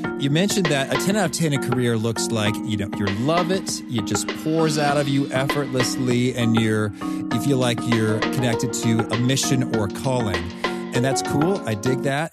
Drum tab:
CC |----------------|----------------|x---------------|----------------|
HH |----------------|----------------|----------------|xxx-xxx-x-x-xxx-|
SD |----o-o----r----|----o-o----ro---|----o-o----r----|----o-o----ro---|
BD |o--o---oo--o----|o--o---oo-oo----|o--o----o--o----|o--o---o---o----|

CC |----------------|
HH |xxx-xxx-x-x-xxx-|
SD |----o-o----r----|
BD |o--o----o--o----|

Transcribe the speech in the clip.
you mentioned that a 10 out of 10 in career looks like, you know, you love it. It just pours out of you effortlessly and you're, you feel like you're connected to a mission or calling. And that's cool. I dig that.